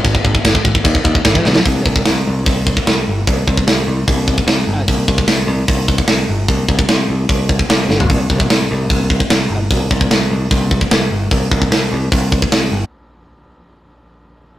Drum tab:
CC |x---x---x---x---|----------------|----------------|----------------|
HH |----------------|o---o---o---o---|o---o---o---o---|o---o---o---o---|
SD |----o-------o-oo|----o-------o---|----o-------o---|----o-------o---|
FT |----------------|----------------|----------------|----------------|
BD |oooooooooooooo--|o-oo----o-oo----|o-oo----o-oo----|o-oo----o-oo----|

CC |----------------|----------------|----------------|----------------|
HH |o---o---o---o---|o---o---o---o---|o---o---o---o---|o---o---o---o---|
SD |----o-------o-o-|----o-------o---|----o-------o---|----o-------o---|
FT |---------------o|----------------|----------------|----------------|
BD |o-oo----o-oo----|o-oo----o-oo----|o-oo----o-oo----|o-oo----o-oo----|